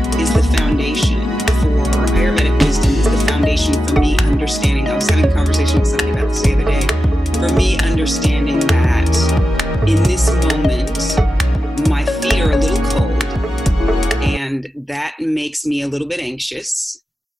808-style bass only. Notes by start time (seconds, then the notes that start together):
Already playing: B1
0.35 C#2
0.57 E1
1.47 B1
2.15 E1
2.38 B1
2.60 E1
2.83 G#1
3.28 D#2
3.96 F#1
4.18 G#1
5.09 D#2
5.77 G#1
5.99 D#2
6.21 G#1
6.44 G1
6.89 D#2
7.57 G1
7.79 G1
8.69 D#2
9.37 G1
9.51 D#1
9.82 G2
10.05 B1
10.50 F#1
11.17 F#1
11.40 B1
12.30 F#1
12.98 B1
13.21 F#1
13.43 B1
13.66 E1
14.11 B1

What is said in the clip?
is the foundation for, or Ayurvedic wisdom is the foundation for me understanding. I was having a conversation with somebody about this the other day. For me, understanding that in this moment, my feet are a little cold and that makes me a little bit anxious.